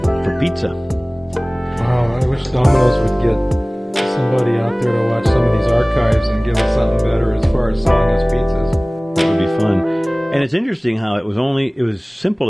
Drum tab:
CC |------|x-----|------|------|
HH |xxxxxx|xxxxxx|xxxxxx|xxxxxx|
CP |------|---x--|---x--|---x--|
SD |---r--|------|------|------|
BD |o-o--o|o-o---|o-o--o|o-o---|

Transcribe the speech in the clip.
for pizza. Wow, I wish Domino's would get somebody out there to watch some of these archives and give us something better as far as selling us pizzas. That would be fun. And it's interesting how it was only it was simple.